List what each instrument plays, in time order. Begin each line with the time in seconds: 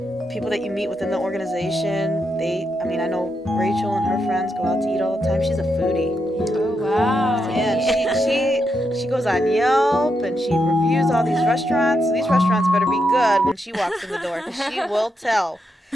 Already playing: nylon-string guitar B2
0.01 vibraphone C#5
0.20 vibraphone D#5
0.40 nylon-string guitar B3 D#4 F#4, vibraphone B4
0.63 vibraphone D#5
0.82 vibraphone B4
1.01 nylon-string guitar B3 D#4 F#4, vibraphone C#5
1.24 vibraphone D#5
1.45 vibraphone F#5
1.61 nylon-string guitar E3, vibraphone E5
1.73 vibraphone E5
1.80 vibraphone E5
1.88 vibraphone E5
1.96 vibraphone E5
2.03 vibraphone E5
2.11 vibraphone E5
2.20 nylon-string guitar B3 E4 G#4, vibraphone E5
2.27 vibraphone E5
2.34 vibraphone E5
2.44 vibraphone E5
2.51 vibraphone E5
2.57 vibraphone E5
2.66 vibraphone E5
2.73 vibraphone E5
2.80 vibraphone E5
2.84 nylon-string guitar B3 E4 G#4, vibraphone B4 E5
2.93 vibraphone B4 E5
3.02 vibraphone B4 E5
3.11 vibraphone B4
3.19 vibraphone B4
3.28 vibraphone B4
3.35 vibraphone B4
3.45 nylon-string guitar A2, vibraphone G#5
3.55 vibraphone G#5
3.62 vibraphone G#5
3.69 vibraphone G#5
3.77 vibraphone G#5
3.84 vibraphone G#5
3.92 vibraphone G#5
4.04 nylon-string guitar A3 C#4 G#4, vibraphone F#5
4.14 vibraphone F#5
4.23 vibraphone F#5
4.31 vibraphone F#5
4.38 vibraphone F#5
4.44 vibraphone F#5
4.52 vibraphone F#5
4.57 vibraphone F#5
4.63 nylon-string guitar A3 C#4 G#4
4.67 vibraphone E5
5.21 nylon-string guitar E2, vibraphone C#5
5.32 vibraphone C#5
5.40 vibraphone C#5
5.48 vibraphone C#5
5.55 vibraphone C#5
5.62 vibraphone C#5
5.68 vibraphone C#5
5.81 nylon-string guitar G#3 E4 F#4, vibraphone B4
5.91 vibraphone B4
5.97 vibraphone B4
6.06 vibraphone B4
6.13 vibraphone B4
6.18 vibraphone B4
6.27 vibraphone B4
6.39 nylon-string guitar G#3 E4 F#4, vibraphone A4
6.47 vibraphone A4
6.54 vibraphone A4
6.63 vibraphone A4
6.69 vibraphone A4
6.76 vibraphone A4
6.84 vibraphone A4
6.90 vibraphone G#5
6.96 nylon-string guitar A2, vibraphone F#5
7.55 nylon-string guitar B3 C#4 A4, vibraphone E5
7.61 vibraphone E5
7.71 vibraphone E5
7.79 vibraphone E5
7.87 vibraphone E5
7.94 vibraphone E5
8.02 vibraphone E5
8.14 nylon-string guitar B3 C#4 A4, vibraphone C#5
8.24 vibraphone C#5
8.31 vibraphone C#5
8.38 vibraphone C#5
8.45 vibraphone C#5
8.51 vibraphone C#5
8.58 vibraphone C#5
8.73 nylon-string guitar B2, vibraphone B4
9.32 nylon-string guitar B3 D4 F#4, vibraphone A4
9.91 nylon-string guitar B3 D4 F#4, vibraphone B4
10.00 vibraphone B4
10.09 vibraphone B4
10.16 vibraphone B4
10.23 vibraphone B4
10.31 vibraphone B4
10.37 vibraphone B4
10.50 nylon-string guitar E3, vibraphone G#5
11.11 nylon-string guitar B3 E4 G#4, vibraphone F#5
11.19 vibraphone F#5
11.28 vibraphone F#5
11.36 vibraphone F#5
11.42 vibraphone F#5
11.50 vibraphone F#5
11.57 vibraphone F#5
11.70 nylon-string guitar B3 E4 G#4, vibraphone E5
12.29 nylon-string guitar F#3, vibraphone C#6
12.37 vibraphone C#6
12.44 vibraphone C#6
12.53 vibraphone C#6
12.60 vibraphone C#6
12.68 vibraphone C#6
12.74 vibraphone C#6
12.86 nylon-string guitar C#4 F#4 A4, vibraphone B5
12.94 vibraphone B5
13.01 vibraphone B5
13.09 vibraphone B5
13.18 vibraphone B5
13.26 vibraphone B5
13.32 vibraphone B5
13.44 nylon-string guitar C#4 F#4 A4, vibraphone A4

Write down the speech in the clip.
people that you meet within the organization, they I mean, I know Rachel and her friends go out to eat all the time. She's a foodie. Yeah. Oh wow. Yeah, she she she goes on Yelp and she reviews all these restaurants. So these Wow. restaurants better be good when she walks in the door 'cause she will tell.